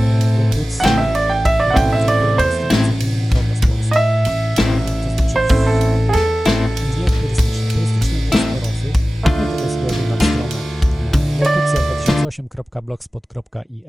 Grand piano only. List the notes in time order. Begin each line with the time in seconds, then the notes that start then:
Already playing: A3 C4 E4 A4
0.80 F#5
0.85 G5
0.98 E5
1.15 D5
1.29 G5
1.45 E5
1.60 D5
1.70 A3 C4 E4 F#5
1.76 G5
1.92 E5
2.08 D5
2.38 C5
3.91 D#5
3.96 E5
5.36 C5
5.49 A3 C4 E4
5.67 A4
6.09 G#4
6.13 A4
9.23 A3 D4 F4
11.42 C#5
11.46 D5